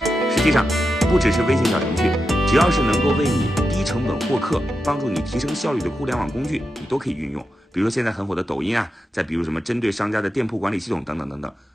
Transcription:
Already playing: B2 A3 D4 E4 F#4 A4 B4 D5 B5
0.05 A3 D4 F#4 A4, closed hi-hat
0.21 B3
0.37 B1 A3 D4 F#4 D5, muted clean electric guitar stroke, snare, closed hi-hat, tambourine
0.54 A3
0.69 D#2 A3 D4, open hi-hat
1.01 E2 E3 G3 A3 E4 F#4 B4 E5 F#5, kick, closed hi-hat
1.34 B3, closed hi-hat
1.49 F#2 G3 E4 F#4 A4, muted clean electric guitar stroke
1.65 snare, closed hi-hat, tambourine
1.82 D4
1.97 E2 G3 E4 F#4 B4, muted clean electric guitar stroke, closed hi-hat
2.14 B3
2.29 G1 G2 G3 B3 D4 G4 B4 D5 B5, muted clean electric guitar stroke, kick, closed hi-hat
2.60 G3 B3 D4 B4, kick, closed hi-hat
2.77 B3
2.92 E1 G3 B3 D4 B4, muted clean electric guitar stroke, closed hi-hat, high tom
3.09 A3, mid tom
3.24 F#1 B3, mid tom, open hi-hat
3.41 floor tom
3.57 G1 G2 A3 D4 G4 D5 A5, kick, closed hi-hat
3.73 closed hi-hat
3.88 G1 B3, closed hi-hat
4.04 A3 D4 G4 D5, muted clean electric guitar stroke
4.21 snare, closed hi-hat
4.37 D4
4.52 E1 A3 D4 G4 D5, muted clean electric guitar stroke, kick, closed hi-hat
4.69 B3
4.84 A3 D4 G4 D5, muted clean electric guitar stroke, closed hi-hat
5.16 G1 A3, kick, closed hi-hat
5.32 A3 B3 D4 G4 D5
5.48 muted clean electric guitar stroke, snare, closed hi-hat
5.64 A3
5.80 C#2 A3 D4 G4 D5, closed hi-hat
6.12 D2 D3 A3 D4 F4 D5, kick, closed hi-hat
6.29 closed hi-hat
6.44 D2 B3, closed hi-hat
6.60 A3 D4 F4 D5, muted clean electric guitar stroke
6.76 snare, closed hi-hat
6.92 D4
7.07 A1 A3 D4 F4 D5, muted clean electric guitar stroke, kick, closed hi-hat
7.24 B3
7.39 A3 D4 F4 A4, muted clean electric guitar stroke, closed hi-hat, high tom
7.72 A1 A3, closed hi-hat, mid tom
7.87 A3 B3 D4 F4 D5
8.04 A1, muted clean electric guitar stroke, closed hi-hat, mid tom
8.20 A3, mid tom
8.35 C#2 A3 D4 F4 D5, closed hi-hat, floor tom
8.51 floor tom

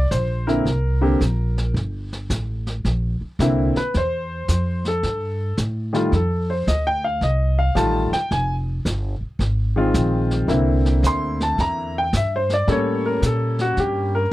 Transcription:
Already playing: D5
0.11 A#1 C5, snare, hi-hat pedal
0.47 D3 A#3 C4 E4 A#4, snare
0.66 C2, brush sweep, snare
1.01 D3 A#3 C4 G4
1.21 A#1, snare, hi-hat pedal
1.58 snare
1.74 G1, brush sweep, snare
2.13 snare
2.30 A1, snare, hi-hat pedal
2.67 snare
2.85 A#1, brush sweep, snare
3.21 muted upright bass stroke
3.39 C2 D3 A#3 C4 E4, snare, hi-hat pedal
3.76 B4, snare
3.94 E2 C5, brush sweep, snare
4.48 F2, snare, hi-hat pedal
4.85 A4, snare
5.03 G2, brush sweep, snare
5.57 A2, snare, hi-hat pedal
5.93 D#3 G3 A3 F4, snare
6.12 F2 A4, brush sweep, snare
6.50 C5
6.67 D2 D#5, snare, hi-hat pedal
6.87 G5
7.04 F5
7.21 C2 D#5, brush sweep, snare
7.59 F5
7.75 A1 D#3 G3 A3 F4 A5, snare, hi-hat pedal
8.12 G5, muted upright bass stroke, snare
8.31 F1 G#5, brush sweep, snare
8.85 G1, snare, hi-hat pedal
9.21 muted upright bass stroke
9.39 G#1, brush sweep, snare
9.76 D#3 G#3 C4 F4
9.94 A#1, snare, hi-hat pedal
10.31 snare
10.48 C2 D3 A#3 C4 E4, brush sweep, snare
10.85 snare
11.03 D2 C6, snare, hi-hat pedal
11.40 A5, snare
11.58 E2 A#5, brush sweep, snare
11.98 G5
12.13 G2 E5, snare, hi-hat pedal
12.36 C5
12.49 snare
12.54 D5
12.67 A2 G3 A#3 C#4 A4, brush sweep, snare
12.72 C#5
13.06 A#4
13.22 A#2 A4, snare, hi-hat pedal
13.59 F#4, snare
13.77 G2 G4, brush sweep, snare
14.15 A#4

